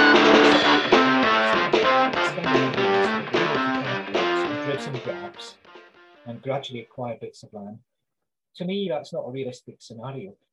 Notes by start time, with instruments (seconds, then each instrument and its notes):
Already playing: overdriven electric guitar D2 A2 D3, lead electric guitar F#5
0.14 overdriven electric guitar D2 A2 D3, snare
0.23 snare
0.33 overdriven electric guitar D2 A2 D3, snare
0.42 snare
0.51 kick, crash
0.62 overdriven electric guitar D2 D3, kick
0.75 overdriven electric guitar D2
0.85 overdriven electric guitar D2
0.92 overdriven electric guitar C3, snare, crash
0.96 overdriven electric guitar C4
1.23 overdriven electric guitar A2 A3, kick
1.33 crash
1.53 overdriven electric guitar F2 F3, kick
1.64 overdriven electric guitar D2
1.72 snare, crash
1.83 overdriven electric guitar C3 C4, kick
2.05 overdriven electric guitar D2
2.13 overdriven electric guitar F2 F3, kick, crash
2.26 overdriven electric guitar D2
2.44 overdriven electric guitar C3 C4, kick
2.54 snare, crash
2.66 overdriven electric guitar D2
2.74 overdriven electric guitar G2 G3, kick
2.94 crash
3.04 overdriven electric guitar A2 A3, kick
3.17 overdriven electric guitar D2
3.27 muted overdriven electric guitar stroke
3.33 overdriven electric guitar D2, snare, crash
3.37 overdriven electric guitar D3
3.55 overdriven electric guitar C3 C4, kick
3.75 kick, crash
3.85 overdriven electric guitar G2 G3, kick
3.96 overdriven electric guitar G2
4.07 overdriven electric guitar G2
4.14 overdriven electric guitar F2, snare, crash
4.18 overdriven electric guitar F3
4.45 overdriven electric guitar D3 D4, kick
4.54 crash
4.74 overdriven electric guitar A#2 A#3, kick
4.86 overdriven electric guitar G2
4.93 snare, crash
5.05 overdriven electric guitar F3 F4, kick
5.26 overdriven electric guitar G2
5.34 overdriven electric guitar A#2 A#3, kick, crash
5.46 overdriven electric guitar G2
5.65 overdriven electric guitar F3 F4, kick
5.74 snare, crash
5.87 overdriven electric guitar G2
5.94 overdriven electric guitar F3 F4, kick
6.13 overdriven electric guitar D3 D4, kick, crash
6.25 overdriven electric guitar G2 G3
6.36 overdriven electric guitar A#2 A#3
6.54 overdriven electric guitar F3 F4, snare
6.65 snare
6.74 overdriven electric guitar G2 G3, snare
6.85 snare